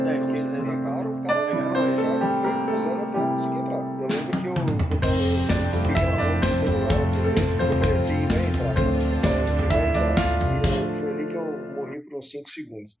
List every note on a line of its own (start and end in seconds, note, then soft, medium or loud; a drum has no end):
0.00 0.58 C3 soft
0.00 0.59 A3 soft
0.00 0.59 C4 medium
0.00 1.30 D4 medium
0.00 1.31 E4 medium
0.00 1.30 F4 medium
0.00 0.78 C5 medium
0.00 1.29 D5 medium
0.00 1.31 E5 medium
0.00 1.31 F5 medium
0.58 0.79 C3 soft
0.58 0.80 A3 soft
0.58 0.80 C4 soft
1.29 1.73 D4 medium
1.29 1.77 D5 loud
1.52 1.83 C3 soft
1.52 1.84 G3 soft
1.52 1.84 E4 soft
1.75 1.98 C4 medium
1.75 1.99 C5 medium
1.98 2.21 A3 medium
1.98 2.20 A4 medium
2.21 2.44 G3 medium
2.21 2.46 G4 medium
2.44 2.68 A#3 medium
2.44 2.67 A#4 medium
2.68 3.13 A3 medium
2.68 3.17 A4 medium
3.14 3.47 C3 soft
3.14 4.06 G3 medium
3.14 3.47 E4 soft
3.14 4.05 G4 medium
4.09 snare soft
4.33 high tom medium
4.56 mid tom medium
4.68 mid tom medium
4.79 floor tom medium
4.91 floor tom medium
5.02 5.41 F1 loud
5.02 8.74 F3 medium
5.02 5.47 C4 medium
5.02 8.74 C4 medium
5.02 6.89 G4 medium
5.02 8.74 A4 medium
5.02 5.51 C5 medium
5.02 kick loud
5.02 crash medium
5.26 closed hi-hat medium
5.49 5.69 F1 medium
5.49 5.94 D4 medium
5.49 5.97 D5 medium
5.49 kick medium
5.49 snare medium
5.49 closed hi-hat medium
5.72 5.92 F1 medium
5.72 6.65 F3 soft
5.72 6.65 G3 soft
5.72 6.66 A3 medium
5.72 closed hi-hat medium
5.85 floor tom medium
5.95 6.16 F1 medium
5.95 6.18 E4 medium
5.95 6.20 E5 medium
5.95 kick loud
5.95 closed hi-hat medium
6.18 6.39 F1 medium
6.18 6.42 D4 medium
6.18 6.43 D5 medium
6.18 closed hi-hat medium
6.42 6.62 F1 medium
6.42 6.87 C4 medium
6.42 6.86 C5 medium
6.42 kick loud
6.42 snare loud
6.42 closed hi-hat medium
6.66 6.86 G1 medium
6.66 6.88 F3 soft
6.66 6.88 G3 soft
6.66 6.88 A3 soft
6.66 closed hi-hat medium
6.66 floor tom medium
6.89 7.28 F1 medium
6.89 7.23 A3 medium
6.89 10.61 F4 medium
6.89 7.23 A4 medium
6.89 kick loud
6.89 closed hi-hat medium
7.13 closed hi-hat medium
7.24 7.58 A3 medium
7.24 7.61 A4 medium
7.37 7.56 F1 medium
7.37 kick loud
7.37 snare medium
7.37 closed hi-hat medium
7.59 7.79 F1 medium
7.59 8.27 F3 medium
7.59 8.27 G3 soft
7.59 8.27 A3 medium
7.59 7.82 C4 medium
7.59 7.80 C5 medium
7.59 closed hi-hat medium
7.72 floor tom medium
7.82 8.03 F1 medium
7.82 8.50 C4 medium
7.82 8.49 C5 medium
7.82 kick loud
7.82 closed hi-hat medium
8.07 8.26 F1 medium
8.07 closed hi-hat medium
8.30 8.49 F1 medium
8.30 kick loud
8.30 snare loud
8.30 closed hi-hat medium
8.53 8.73 C2 medium
8.53 closed hi-hat medium
8.53 floor tom medium
8.76 9.15 D2 medium
8.76 9.43 D3 soft
8.76 10.62 D3 medium
8.76 9.44 F3 soft
8.76 9.44 A3 medium
8.76 9.21 C4 medium
8.76 10.62 D4 medium
8.76 10.62 A4 medium
8.76 9.25 C5 medium
8.76 kick loud
8.76 closed hi-hat medium
9.00 closed hi-hat medium
9.23 9.43 D2 medium
9.23 9.68 D4 medium
9.23 9.67 D5 medium
9.23 kick loud
9.23 snare loud
9.23 closed hi-hat medium
9.47 9.66 D2 medium
9.47 closed hi-hat medium
9.59 floor tom medium
9.70 9.90 D2 loud
9.70 9.93 E4 medium
9.70 9.95 E5 medium
9.70 kick loud
9.70 closed hi-hat medium
9.94 10.13 D2 medium
9.94 10.15 D3 soft
9.94 10.15 F3 soft
9.94 10.16 A3 medium
9.94 10.16 D4 medium
9.94 10.18 D5 medium
9.94 closed hi-hat medium
10.17 10.36 D2 medium
10.17 11.94 F4 medium
10.17 11.94 F5 medium
10.17 kick loud
10.17 snare loud
10.17 closed hi-hat medium
10.40 10.60 C2 medium
10.40 closed hi-hat medium
10.40 floor tom medium
10.64 11.31 D3 medium
10.64 11.31 F3 soft
10.64 11.31 A3 medium
10.64 kick medium
10.64 crash medium